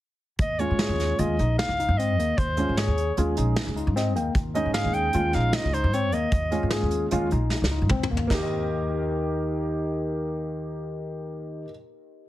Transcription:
0.39 D#2 D#5, kick, closed hi-hat
0.59 G#3 C#4 F4 C#5, closed hi-hat
0.71 G#2
0.79 G#4, snare, closed hi-hat
0.89 D#2
1.00 snare, closed hi-hat
1.19 D#2 G#3 C#4 F4 G#4 D#5, closed hi-hat
1.39 A#1 D#4, closed hi-hat
1.59 F5, snare, closed hi-hat
1.69 C#2
1.79 D#4, closed hi-hat
1.89 G#2
1.98 C4 D#5, closed hi-hat
2.18 D#2 A#3, closed hi-hat
2.38 D#2 C5, kick, closed hi-hat
2.57 G#3 C#4 F4, closed hi-hat
2.69 G#2
2.77 G#4 C#5, snare, closed hi-hat
2.88 D#2
2.98 closed hi-hat
3.17 D#2 G#3 C#4 F4 G#4, closed hi-hat
3.37 A#1 D#4, closed hi-hat
3.56 snare, closed hi-hat
3.67 C#2
3.76 D#4, closed hi-hat
3.87 G#2
3.96 C4 D#5, snare, closed hi-hat
4.15 D#2 A#3 G5, closed hi-hat
4.35 D#2, kick, closed hi-hat
4.55 G#3 C#4 D#4 D#5, closed hi-hat
4.66 G#2
4.74 G#4 F5, snare, closed hi-hat
4.85 D#2
4.93 G5, closed hi-hat
5.13 D#2 G#3 C#4 F4, closed hi-hat
5.33 A#1 D#4 F5, snare, closed hi-hat
5.53 D#5, snare, closed hi-hat
5.65 C#2
5.74 D#4 C5, closed hi-hat
5.84 G#2
5.93 C4 C#5, closed hi-hat
6.12 D#2 A#3 D#5, closed hi-hat
6.32 D#2, kick, closed hi-hat
6.51 G#3 C#4 F4, closed hi-hat
6.63 G#2
6.70 G#4, snare, closed hi-hat
6.82 D#2
6.91 closed hi-hat
7.11 D#2 G#3 C#4 F4, closed hi-hat
7.31 A#1 D#4, closed hi-hat
7.50 snare
7.62 C#2, snare
7.71 D#4
7.82 G#2
7.89 C#2 C4, kick, mid tom
8.03 mid tom
8.11 D#2 A#3
8.17 floor tom
8.27 D#2 A#3 D#4, kick, snare, splash
8.34 G4
8.39 A#4
8.43 D#5

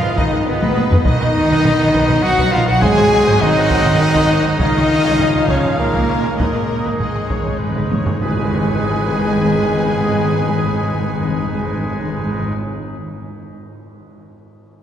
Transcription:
Already playing: G#2 D#3 F3 B3 D#4 F4 G#4 D#5 F5
0.02 G#1 B4
0.17 G#1 D#3 D#4 B4 D#5, taiko
0.32 G#1 B4, taiko low-mid
0.46 G#1 B2 B3 B4
0.62 G#1 B4, taiko high
0.76 G#1 B4, taiko high
0.90 G#1 B4, taiko low
1.04 B1 D#3 F#3 D#4 F#4 B4 D#5, taiko
1.20 B1 B4, taiko rim
1.49 B1 B4
1.64 B1 B4, taiko low-mid
1.79 B1 B4
1.93 B1 B4, taiko
2.08 B1 B4, taiko low-mid
2.21 B1 F#3 F#4 B4 F#5
2.37 B1 B4, taiko
2.51 B1 F3 F4 B4 F5
2.66 B1 F#3 F#4 B4 F#5
2.70 F#5
2.79 G#1 G#2 C4 F#4 G#4 C5 F#5 G#5, taiko
2.84 G#3 G#5
2.97 G#1 C5
3.27 G#1 C5
3.39 G#1 D#3 D#4 C5 D#5, taiko low-mid
3.56 G#1 C5
3.70 G#1 C5, taiko
3.85 G#1 C5, taiko low-mid
4.01 G#1 C5
4.14 G#1 C5, taiko
4.30 G#1 C5
4.45 G#1 C5
4.58 C#2 D#3 F3 G#3 D#4 F4 C#5 D#5 F5, taiko
4.75 C#2 C#5
5.05 C#2 C#5
5.19 C#2 C#5, taiko low-mid
5.33 C#2 C#5, taiko rim
5.47 C#2 C#3 C#4 C#5, taiko
5.63 C#2 C#5, taiko low-mid
5.76 C#2 A#2 A#3 A#4 C#5
5.80 A#4
5.93 C#2 C#5, taiko
6.08 C#2 C#5
6.23 C#2 C#5, taiko rim
6.38 G#1 A#2 D#3 A#3 D#4 A#4 B4 D#5, taiko
6.47 G#2
6.54 G#1 G#2 B4, taiko rim
6.62 G#2
6.70 G#2
6.77 G#2
6.83 G#1 G#2 B4
6.94 G#2
6.98 G#1 G#2 G#3 G#4 D#5, taiko low-mid
7.02 G#3
7.10 G#2
7.15 G#1 G#2, taiko rim
7.26 G#1 G#2 C#5
7.30 G#2, taiko
7.41 G#2
7.45 G#1 G#2, taiko low-mid
7.55 G#2
7.60 G#1 G#2 B4
7.69 G#2
7.76 G#1 G#2, taiko mid
7.85 G#2
7.90 G#1 G#2 C#5, taiko high
8.01 G#2
8.06 G#1 G#2, taiko low
8.19 G#1 G#2 D#3 G#3 B3 D#4 G#4 B4 G#5, taiko low, tam-tam
8.29 G#2
8.37 G#2
8.43 G#2
8.50 G#2
8.56 G#2
8.63 G#2
8.69 G#2
8.75 G#2
8.81 G#2
8.88 G#2
8.95 G#2
9.02 G#2
9.09 G#2
9.16 G#2
9.22 G#2
9.29 G#2
9.36 G#2
9.42 G#2
9.49 G#2
9.56 G#2
9.62 G#2
9.68 G#2
9.75 G#2
9.82 G#2
9.88 G#2
9.94 G#2
10.01 G#2
10.07 G#2
10.13 G#2
10.20 G#2
10.26 G#2
10.32 G#2
10.39 G#2
10.46 G#2
10.53 G#2
10.60 G#2
10.66 G#2
10.72 G#2
10.79 G#2
10.86 G#2
10.93 G#2
11.00 G#2
11.07 G#2
11.13 G#2
11.20 G#2
11.27 G#2
11.33 G#2
11.40 G#2
11.46 G#2
11.53 G#2
11.60 G#2
11.66 G#2
11.73 G#2
11.79 G#2
11.85 G#2
11.92 G#2
11.99 G#2
12.05 G#2
12.11 G#2
12.18 G#2
12.24 G#2
12.31 G#2
12.38 G#2
12.44 G#2
12.51 G#2

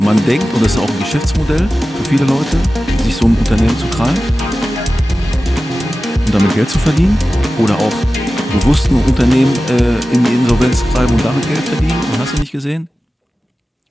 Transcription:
Already playing: F3 D#4 G4 A#4
0.06 F4, high conga
0.17 D#3, snare, closed hi-hat, ride
0.30 closed hi-hat, muted conga
0.41 A#3, closed hi-hat, ride, high conga
0.54 snare
0.64 F1 G#3 D#4 F4 G4, closed hi-hat, ride, muted conga
0.77 snare, closed hi-hat, high conga
0.88 G#3, snare, closed hi-hat, ride
1.00 G#3 D#4 F4 G#4, ride
1.11 closed hi-hat, ride, high conga
1.24 kick, closed hi-hat
1.35 F1 F3, kick, closed hi-hat, ride, muted conga
1.48 high conga
1.58 C4, kick, closed hi-hat, ride, muted conga, low conga
1.71 C2 F4, snare, closed hi-hat
1.82 D#3, snare, closed hi-hat, ride
1.94 F4, snare, high conga
2.05 D#3, closed hi-hat, ride
2.17 closed hi-hat, ride, muted conga, low conga
2.28 A#3, snare, closed hi-hat, ride, high conga
2.35 snare, ride
2.41 snare, ride
2.46 snare, ride
2.51 F1, closed hi-hat, ride
2.64 kick, closed hi-hat, high conga
2.75 A#3, closed hi-hat, ride
2.88 F1 G#3 D#4 F4 G4, snare
2.99 D#1 C4, snare, closed hi-hat, ride, high conga
3.11 closed hi-hat, ride
3.22 F1 F3 D#4 G4 G#4, kick, closed hi-hat, ride, sub drop, muted conga
3.45 C4, closed hi-hat, ride, high conga
3.58 C2 F4, closed hi-hat, low conga
3.69 D#3, snare, clap, closed hi-hat, ride
3.82 F4, low conga
3.92 D#3, closed hi-hat, ride, high conga
4.05 snare, closed hi-hat, muted conga
4.16 A#3, closed hi-hat, ride
4.29 kick
4.39 G#3 D#4 F4 G4, closed hi-hat, ride, muted conga, high conga
4.52 snare, closed hi-hat
4.63 G#3, snare, clap, closed hi-hat, ride
4.76 G#3 D#4 F4 G#4, ride
4.86 D#1, closed hi-hat, ride
4.99 kick, closed hi-hat
5.10 F1 F3, kick, closed hi-hat, ride, muted conga
5.33 C4, kick, closed hi-hat, ride, muted conga, high conga
5.46 C2 F4, snare, closed hi-hat, low conga
5.57 D#3, snare, clap, closed hi-hat, ride
5.69 F4, snare, low conga
5.80 D#3, closed hi-hat, ride, high conga
5.93 closed hi-hat, ride, muted conga
6.03 A#3, closed hi-hat, ride
6.16 kick
6.27 closed hi-hat, ride
6.39 G#3 D#4 F4 G4, closed hi-hat
6.50 G#3, snare, clap, closed hi-hat, ride
6.74 D#1, closed hi-hat, ride
6.86 snare, closed hi-hat, high conga
6.97 F1 F3 A#4, kick, closed hi-hat, ride, muted conga
7.20 C4, closed hi-hat, ride, high conga
7.33 C2 F4, closed hi-hat, low conga
7.44 D#3, snare, clap, closed hi-hat, ride
7.57 F4, low conga
7.67 D#3, closed hi-hat, ride, high conga
7.80 snare, closed hi-hat, muted conga
7.91 A#3, closed hi-hat, ride
8.03 kick
8.14 G#3 D#4 F4 G4, closed hi-hat, ride, muted conga, high conga
8.27 snare, closed hi-hat
8.38 G#3, snare, clap, closed hi-hat, ride
8.50 G#3 D#4 F4 G#4, ride
8.61 D#1, closed hi-hat, ride
8.74 kick, closed hi-hat
8.84 F1 F3, kick, closed hi-hat, ride, muted conga
9.08 C4, kick, closed hi-hat, ride, muted conga, high conga
9.21 C2 F4, snare, closed hi-hat, low conga
9.31 D#3, snare, clap, closed hi-hat, ride
9.44 F4, snare, low conga
9.55 D#3, closed hi-hat, ride, high conga
9.67 closed hi-hat, ride, muted conga
9.79 A#3, kick, closed hi-hat, ride
10.02 closed hi-hat, ride
10.15 closed hi-hat
10.25 G#3, snare, clap, closed hi-hat, ride
10.49 D#1, closed hi-hat, ride, low conga
10.61 G#3 D#4 F4 A#4, snare, closed hi-hat, high conga
10.72 F1 F3 G#4, kick, closed hi-hat, ride, muted conga
10.95 C4, closed hi-hat, ride, high conga
11.08 C2 F4, closed hi-hat, low conga
11.19 D#3, snare, clap, closed hi-hat, ride
11.31 F4, low conga
11.43 D#3, closed hi-hat, ride, high conga
11.55 snare, closed hi-hat, muted conga
11.66 A#3, closed hi-hat, ride
11.79 kick
11.89 G#3 D#4 F4 G4, closed hi-hat, ride, muted conga, high conga
12.02 snare, closed hi-hat
12.13 G#3, snare, clap, closed hi-hat, ride
12.26 G#3 D#4 F4 G#4, ride
12.36 D#1, closed hi-hat, ride

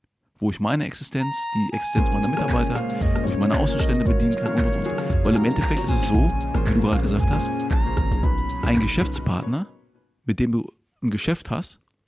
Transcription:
1.20 A#5
1.72 G#5
1.96 A#2 C#3 G#3 A#3 C#4 G#4 C5, kick, shaker
2.11 shaker
2.23 shaker
2.36 A#2 A#3 C#4 G#4 C#5, cross-stick, shaker
2.49 kick, clap, shaker
2.63 shaker
2.74 A#2 A#3 C#4 G#4 C5 F5, cross-stick, shaker
2.90 shaker
3.01 D#5, kick, mid tom, shaker
3.15 A#2 A#3 C#4 G#4 C5, cross-stick, shaker
3.24 C#5, shaker
3.28 C#5
3.42 shaker
3.53 kick, clap, shaker
3.67 A#2 A#3 C#4 G#4 A#4, shaker
3.79 D#5, kick, cross-stick, shaker
3.94 shaker
4.05 C#3 D#3 F#3 A#3 F4 F#4 C#5 F5, kick, shaker
4.20 shaker
4.32 shaker
4.45 D#3 A#3 F4 F#4 A#4, cross-stick, shaker
4.58 kick, clap, shaker
4.72 shaker
4.83 D#3 A#3 F4 F#4 G#4, shaker
4.98 cross-stick, shaker
5.10 kick, mid tom, shaker
5.24 D#3 A#3 F4 F#4 G4, shaker
5.33 G#4, cross-stick, shaker
5.37 A#5
5.50 shaker
5.62 kick, clap, shaker
5.76 D#3 A#3 F4 F#4 C#5, snare, shaker
5.87 A#2 G#3 A#3 C#4 G#4 C5 G#5, kick, shaker
6.03 snare, shaker
6.14 A#1, kick, shaker
6.29 shaker
6.41 shaker
6.54 G#1 A#2 A#3 C#4 G#4 C5, cross-stick, shaker
6.67 kick, clap, shaker
6.81 shaker
6.92 A#1 A#2 A#3 C#4 G#4 C5 F5, cross-stick, shaker
7.07 shaker
7.19 G#5, kick, mid tom, shaker
7.32 A#2 A#3 C#4 G#4 C5, cross-stick, shaker
7.45 shaker
7.59 shaker
7.71 A#1 A#5, kick, clap, shaker
7.84 A#2 A#3 C#4 G#4 C5, shaker
7.97 G#1, kick, cross-stick, shaker
8.11 A#1, shaker
8.22 B1 A#2 B2 C#3 F#3 C#4 D#4 B4 B5, kick, shaker
8.38 shaker
8.49 shaker
8.62 B1 A#2 B2 C#4 D#4 B4, cross-stick, shaker
8.75 kick, clap, shaker
8.90 shaker
9.00 B1 A#2 B2 C#4 D#4 B4, cross-stick, shaker
9.16 cross-stick, shaker
9.41 B2 A#3 C#4 D#4 C#5
9.93 A#2 B2 C#4 D#4 B4

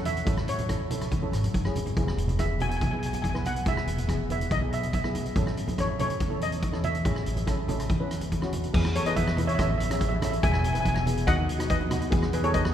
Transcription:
Already playing: E2 C#4 E4 A4
0.05 E5, closed hi-hat, low conga
0.17 closed hi-hat
0.25 A1 C#4 E4 A4, kick, closed hi-hat
0.37 cross-stick, high conga
0.47 A1 C#5, closed hi-hat
0.58 closed hi-hat, high conga, low conga
0.68 C#4 E4 A4, kick, cross-stick, closed hi-hat
0.90 C#4 E4 A4, closed hi-hat, low conga
1.01 cross-stick, closed hi-hat, high conga
1.11 E2, kick, closed hi-hat
1.22 C#4 E4 A4
1.32 G#1, cross-stick, closed hi-hat
1.44 closed hi-hat, high conga
1.54 F#1, kick, closed hi-hat, high conga
1.65 C#4 E4 G#4, cross-stick, high conga
1.75 E1, closed hi-hat, low conga
1.86 closed hi-hat, low conga
1.97 E1 B3 E4 G#4, kick, closed hi-hat
2.08 cross-stick
2.17 E1, closed hi-hat
2.28 closed hi-hat, high conga, low conga
2.39 B3 E4 G#4 E5, kick, cross-stick, closed hi-hat
2.60 B3 E4 F#4 G#5, closed hi-hat, low conga
2.69 G#5, closed hi-hat, high conga
2.77 G#5
2.81 B1 G#5, kick, closed hi-hat
2.91 B3 E4 G#4 G#5
2.99 G#5, closed hi-hat
3.06 G#5
3.13 G#5, closed hi-hat, high conga
3.22 G#5, kick, closed hi-hat
3.29 G#5
3.34 B3 E4 B4, cross-stick
3.45 F#5, closed hi-hat, low conga
3.56 closed hi-hat
3.66 E1 B3 E4 G#4 E5, kick, closed hi-hat
3.77 cross-stick
3.87 E1, closed hi-hat
3.98 closed hi-hat, low conga
4.08 B3 E4 G#4, kick, cross-stick, closed hi-hat
4.30 B3 E4 B4 E5, closed hi-hat, low conga
4.41 closed hi-hat, high conga
4.51 B1 D#5, kick, closed hi-hat
4.61 B3 E4 G#4
4.73 E5, closed hi-hat
4.83 closed hi-hat, high conga
4.93 E5, kick, closed hi-hat
5.04 B3 E4 G#4, cross-stick
5.15 closed hi-hat, low conga
5.26 closed hi-hat
5.36 A1 C#4 E4 A4, kick, closed hi-hat
5.47 cross-stick
5.57 A1, closed hi-hat
5.68 closed hi-hat, high conga, low conga
5.78 C#4 E4 A4 C#5, kick, cross-stick, closed hi-hat
5.99 C#4 E4 A4 C#5, closed hi-hat, low conga
6.10 closed hi-hat, high conga
6.20 E2, kick, closed hi-hat
6.30 C#4 E4 A4
6.41 D#5, closed hi-hat
6.52 closed hi-hat
6.62 kick, closed hi-hat
6.72 C#4 E4 A4, cross-stick
6.84 E5, closed hi-hat, low conga
6.95 closed hi-hat
7.05 A1 C#4 E4 G#4, kick, closed hi-hat
7.16 cross-stick
7.26 A1, closed hi-hat
7.36 closed hi-hat, high conga, low conga
7.47 C#4 E4 A4, kick, cross-stick, closed hi-hat
7.68 C#4 E4 A4, closed hi-hat, low conga
7.80 cross-stick, closed hi-hat
7.89 E2, kick, closed hi-hat
8.00 C#4 E4 B4
8.11 cross-stick, closed hi-hat
8.21 closed hi-hat, high conga
8.32 kick, closed hi-hat
8.42 C#4 E4 F#4, cross-stick
8.53 closed hi-hat, low conga
8.64 closed hi-hat
8.73 E2 B3 E4 G#4, kick, crash
8.85 cross-stick
8.95 A4 C#5, closed hi-hat
9.06 B3 E4 G#4 B4 D#5, closed hi-hat
9.16 B4 E5, kick, closed hi-hat
9.27 cross-stick, high conga
9.37 B3 E4 B4, closed hi-hat, low conga
9.47 C#5 E5, closed hi-hat
9.55 A1 E5
9.59 C#4 E4 A4 E5, kick, cross-stick, closed hi-hat, high conga
9.70 E5
9.78 E5, closed hi-hat
9.85 E5
9.90 C#4 E4 G#4 E5, cross-stick, closed hi-hat
10.00 E5, kick, closed hi-hat
10.09 E5, high conga
10.16 E5
10.22 C#4 E4 A4 E5, cross-stick, closed hi-hat, low conga
10.31 E5, closed hi-hat
10.43 E1 B3 E4 G#4 E5 G#5, kick, closed hi-hat
10.52 G#5, cross-stick
10.59 G#5
10.64 G#5, closed hi-hat
10.73 B3 E4 B4 G#5, closed hi-hat
10.80 G#5
10.85 G#5, kick, closed hi-hat
10.95 G#5, cross-stick, high conga
11.06 B3 E4 G#4, closed hi-hat, low conga
11.17 closed hi-hat
11.27 D#2 B3 D#4 F#4 D#5 F#5, kick, cross-stick, closed hi-hat, high conga
11.49 closed hi-hat
11.59 B3 D#4 F#4, cross-stick, closed hi-hat
11.70 B4 D#5, kick, closed hi-hat
11.81 high conga
11.90 B3 D#4 F#4, cross-stick, closed hi-hat, low conga
12.02 closed hi-hat
12.10 E2 B3 E4 G#4, kick, closed hi-hat
12.22 cross-stick
12.33 G#4 B4, closed hi-hat
12.43 B3 E4 G#4 A4 C#5, closed hi-hat
12.54 B4 D#5, kick, closed hi-hat
12.65 cross-stick, high conga

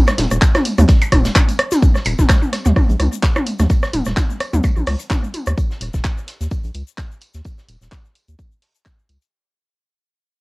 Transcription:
0.07 cross-stick, snare, closed hi-hat, shaker
0.18 D#1, snare, open hi-hat, high tom, tambourine
0.31 D#1, cross-stick, closed hi-hat, shaker
0.42 kick, snare, clap, closed hi-hat, tambourine, shaker
0.55 cross-stick, snare, open hi-hat, high tom, shaker
0.65 open hi-hat, tambourine
0.78 D#2, cross-stick, closed hi-hat, mid tom, open hi-hat, high tom, shaker
0.88 kick, snare, closed hi-hat, tambourine, shaker
1.02 closed hi-hat, percussion blips, shaker
1.12 D#1, kick, cross-stick, open hi-hat, high tom, tambourine
1.25 snare, closed hi-hat, tambourine, shaker
1.36 kick, cross-stick, clap, closed hi-hat, high tom, shaker
1.49 closed hi-hat, tambourine, shaker
1.59 cross-stick, open hi-hat
1.71 snare, closed hi-hat, high tom, tambourine, shaker
1.82 kick, high tom, tambourine, shaker
1.95 cross-stick, snare, shaker
2.05 D#1, open hi-hat, tambourine, percussion blips
2.19 D#1, kick, snare, high tom, shaker
2.29 kick, cross-stick, snare, clap, tambourine, shaker
2.42 high tom, shaker
2.53 cross-stick, snare, open hi-hat, tambourine
2.65 D#2, snare, mid tom, open hi-hat, shaker
2.76 kick, cross-stick, high tom, tambourine, shaker
2.89 A#1, closed hi-hat, shaker
3.00 C#2, cross-stick, open hi-hat, high tom, tambourine
3.12 shaker
3.23 kick, snare, clap, tambourine, shaker
3.36 cross-stick, high tom, percussion blips, shaker
3.46 open hi-hat, tambourine
3.59 D#2, cross-stick, snare, mid tom, open hi-hat, high tom, shaker
3.70 kick, tambourine, shaker
3.83 cross-stick, snare, shaker
3.93 D#1, open hi-hat, high tom, tambourine
4.05 D#1, cross-stick, snare, shaker
4.17 kick, snare, clap, high tom, tambourine, shaker
4.30 shaker
4.40 cross-stick, open hi-hat, tambourine
4.53 D#2, mid tom, open hi-hat, high tom, shaker
4.64 kick, cross-stick, tambourine, percussion blips, shaker
4.76 A#1, high tom, shaker
4.87 C#2, cross-stick, snare, open hi-hat
4.99 closed hi-hat, shaker
5.10 kick, cross-stick, snare, clap, high tom, tambourine, shaker
5.24 shaker
5.34 open hi-hat, high tom, tambourine
5.46 D#2, cross-stick, open hi-hat, shaker
5.58 kick, tambourine, shaker
5.71 snare, shaker
5.81 D#1, open hi-hat, tambourine
5.94 D#1, kick, snare, shaker
6.04 kick, snare, clap, tambourine, shaker
6.18 shaker
6.27 snare, open hi-hat, tambourine
6.41 D#2, snare, open hi-hat, shaker
6.51 kick, tambourine, shaker
6.64 A#1, closed hi-hat, shaker
6.74 C#2, open hi-hat, tambourine
6.88 shaker
6.98 kick, snare, clap, tambourine, shaker
7.12 shaker
7.21 open hi-hat, tambourine
7.34 D#2, snare, open hi-hat, shaker
7.45 kick, tambourine, shaker
7.58 snare, shaker
7.68 D#1, open hi-hat, tambourine
7.81 D#1, snare, shaker
7.92 kick, snare, clap, tambourine, shaker
8.05 shaker
8.15 open hi-hat, tambourine
8.28 D#2, open hi-hat, shaker
8.39 kick, tambourine, shaker
8.52 shaker
8.62 snare, open hi-hat
8.75 closed hi-hat, shaker
8.85 kick, snare, clap, tambourine, shaker
8.99 shaker
9.09 C#2, open hi-hat, tambourine
9.22 open hi-hat, shaker

